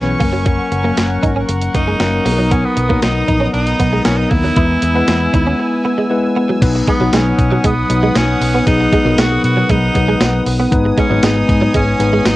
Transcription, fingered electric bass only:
0.00 0.13 B1 medium
0.21 0.57 F#1 medium
0.72 0.90 F#1 loud
0.97 1.16 F#1 loud
1.23 1.41 G#1 medium
1.49 1.67 F#1 loud
1.74 1.93 F#1 medium
2.00 2.18 F#1 medium
2.25 2.62 B1 medium
2.77 2.95 B1 loud
3.03 3.21 B1 medium
3.28 3.47 A#1 medium
3.54 3.72 B1 medium
3.80 3.98 B1 medium
4.05 4.24 B1 medium
4.31 4.49 D#2 medium
4.56 4.75 E2 loud
4.82 5.01 E2 loud
5.08 5.26 E2 loud
5.34 5.52 D#2 medium
6.62 6.80 B1 loud
7.00 7.10 B1 loud
7.13 7.31 B1 medium
7.39 7.57 B2 loud
7.64 7.83 B1 medium
7.90 8.08 B1 loud
8.16 8.34 B1 medium
8.41 8.59 B1 medium
8.67 8.85 B1 loud
9.05 9.14 B1 medium
9.18 9.36 B1 loud
9.44 9.62 B2 loud
9.69 9.88 B1 loud
9.95 10.14 B1 medium
10.20 10.39 B1 loud
10.46 10.65 B1 medium
10.72 10.90 G#1 medium
11.10 11.20 G#1 medium
11.23 11.42 G#1 loud
11.49 11.67 G#2 medium
11.74 11.93 G#1 loud
12.00 12.18 G#1 loud
12.25 12.36 G#1 loud

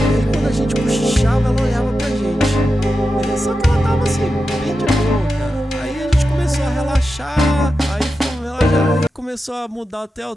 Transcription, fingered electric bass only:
0.00 1.12 G#1 medium
1.17 2.37 A#1 medium
2.40 3.61 G1 medium
3.65 4.85 F1 medium
4.88 6.09 G#1 medium
6.13 7.33 C2 medium
7.37 8.57 D2 medium
8.61 9.07 G2 medium

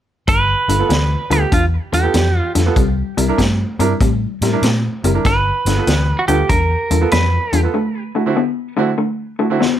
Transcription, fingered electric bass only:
0.28 0.53 G1 medium
0.68 0.81 G1 medium
0.90 1.14 D2 medium
1.30 1.43 D2 medium
1.52 1.77 E2 medium
1.93 2.05 E2 medium
2.14 2.39 F2 medium
2.55 2.68 F2 medium
2.76 3.01 C2 medium
3.17 3.30 C2 medium
3.38 3.63 G2 medium
3.79 3.92 G2 medium
4.01 4.25 A2 medium
4.41 4.54 A2 medium
4.62 4.87 A#2 medium
5.04 5.16 F#1 medium
5.25 5.50 G1 medium
5.65 5.78 G1 medium
5.87 6.12 D2 medium
6.28 6.41 D2 medium
6.49 6.74 E2 medium
6.90 7.03 E2 medium
7.12 7.37 F2 medium
7.53 7.65 E2 medium

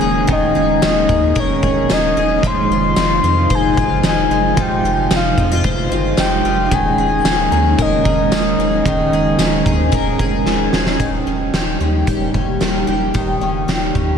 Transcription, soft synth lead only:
0.00 0.26 G#5 loud
0.32 0.81 D#5 loud
0.85 1.41 D#5 loud
1.39 1.95 C#5 loud
1.93 2.48 D#5 loud
2.47 3.56 C6 loud
3.55 4.06 G#5 loud
4.08 4.63 G#5 loud
4.62 5.13 G5 loud
5.16 5.63 F5 loud
6.20 6.76 G5 loud
6.74 7.83 G#5 loud
7.82 10.48 D#5 loud

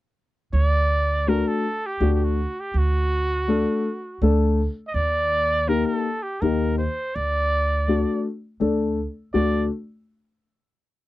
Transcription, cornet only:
0.54 1.30 D5 loud
1.29 1.49 A#4 medium
1.48 1.88 A4 medium
1.86 2.13 G4 medium
2.13 2.25 G4 medium
2.24 2.61 F#4 medium
2.60 2.80 G4 medium
2.78 4.24 F#4 medium
4.88 4.96 D#5 medium
4.94 5.70 D5 loud
5.68 5.87 A#4 medium
5.86 6.24 A4 medium
6.23 6.43 G4 medium
6.41 6.78 A#4 medium
6.78 7.17 C5 medium
7.15 8.25 D5 loud
9.34 9.67 D5 medium

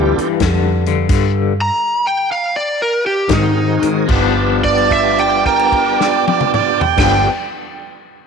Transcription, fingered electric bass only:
0.00 0.15 D2 medium
0.17 muted fingered electric bass stroke soft
0.40 1.07 F2 loud
1.10 1.69 G2 medium
3.29 3.79 G#2 loud
3.83 muted fingered electric bass stroke soft
4.09 6.80 G1 medium
6.98 7.26 G1 medium

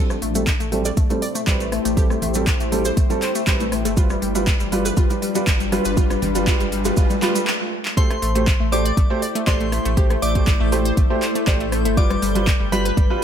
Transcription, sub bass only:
0.22 0.54 A1 loud
0.60 0.92 A1 medium
0.97 1.07 A1 loud
1.47 1.79 A1 loud
1.85 2.17 A1 loud
2.22 2.54 A1 loud
2.60 2.92 A1 medium
2.97 3.07 A1 loud
3.47 3.87 A1 loud
3.85 4.17 G1 loud
4.22 4.54 G1 loud
4.60 4.92 G1 medium
4.97 5.07 G1 loud
5.47 5.79 G1 loud
5.85 6.17 G1 loud
6.22 6.54 G1 loud
6.60 6.92 G1 medium
6.97 7.07 G1 loud
8.22 8.54 A1 loud
8.60 8.92 A1 medium
8.97 9.07 A1 loud
9.47 9.79 A1 loud
9.85 10.17 A1 loud
10.22 10.54 A1 loud
10.61 10.92 A1 loud
10.97 11.07 A1 loud
11.47 11.87 A1 loud
11.85 12.17 G1 loud
12.22 12.54 G1 loud
12.60 12.92 G1 medium
12.97 13.07 G1 loud

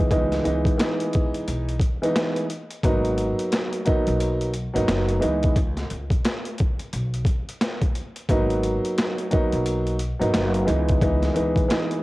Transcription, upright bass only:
0.11 0.40 C#2 loud
0.46 0.63 C#2 medium
1.48 1.77 B1 medium
2.84 3.31 G#1 loud
4.08 4.66 B1 medium
4.76 4.87 G#1 loud
4.89 5.18 F#1 loud
5.23 5.52 C#2 loud
5.56 5.86 C#2 loud
5.91 6.09 C#2 medium
6.93 7.22 B1 medium
8.29 8.76 G#1 loud
9.53 10.11 B1 medium
10.21 10.32 G#1 loud
10.34 10.63 F#1 loud
10.68 10.97 C#2 loud
11.02 11.31 C#2 loud
11.37 11.54 C#2 medium

